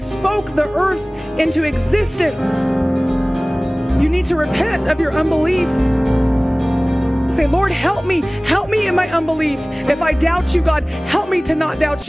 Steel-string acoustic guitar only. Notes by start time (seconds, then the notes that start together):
0.10 G#2 D#3 G#3 C4 D#4 G#4
0.36 G#3 C4 D#4 G#4
0.51 G#3 C4 D#4 G#4
0.78 G#3 C4 D#4 G#4
0.91 G#3 C4 D#4 G#4
1.18 G#2 D#3 G#3 C4 D#4 G#4
1.45 F3 G#3 F4 G#4
1.60 F3 G#3 F4 G#4
1.72 F2 C3 F3 G#3 F4 G#4
1.87 F3 G#3 F4 G#4
2.26 F2 C3 F3 G#3 F4 G#4
2.53 F3 G#3 F4 G#4
2.68 F3 G#3 F4 G#4
2.95 F3 G#3 F4 G#4
3.07 F3 G#3 F4 G#4
3.34 F2 C3 F3 G#3 F4 G#4
3.62 F3 G#3 F4 G#4
3.77 F3 G#3 F4 G#4
3.89 C3 D#3 C4 D#4 G4
4.04 C4 D#4 G4
4.43 C3 D#3 C4 D#4 G4
4.70 D#3 C4 D#4 G4
4.85 C4 D#4 G4
5.12 C4 D#4 G4
5.25 D#3 C4 D#4 G4
5.51 C3 D#3 C4 D#4 G4
5.78 F3 A#3 D4 A#4
5.93 A#3 D4 A#4
6.05 A#2 F3 A#3 D4 A#4
6.20 A#3 D4 A#4
6.59 A#2 F3 A#3 D4 A#4
6.86 F3 A#3 D4 A#4
7.01 A#3 D4 A#4
7.28 A#3 D4 A#4
7.41 F3 A#3 D4 A#4
7.68 A#2 F3 A#3 D4 A#4
7.94 F3 A#3 D4 A#4
8.09 A#3 D4 A#4
8.22 G#2 D#3 G#3 C4 D#4 G#4
8.36 G#3 C4 D#4 G#4
8.75 G#2 D#3 G#3 C4 D#4 G#4
9.02 G#3 C4 D#4 G#4
9.17 G#3 C4 D#4 G#4
9.44 G#3 C4 D#4 G#4
9.57 G#3 C4 D#4 G#4
9.83 G#2 D#3 G#3 C4 D#4 G#4
10.10 D#3 C4 D4 G4
10.25 C4 D4 G4
10.37 C3 D#3 C4 D4 G4
10.53 C4 G4
10.92 C3 D#3 C4 D4 G4
11.19 D#3 C4 D4 G4
11.34 C4 D4 G4
11.61 C4 D4 G4
11.73 D#3 C4 D4 G4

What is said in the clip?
spoke the earth into existence, you need to repent of your unbelief. Say, Lord, help me. Help me in my unbelief. If I doubt you, God, help me to not doubt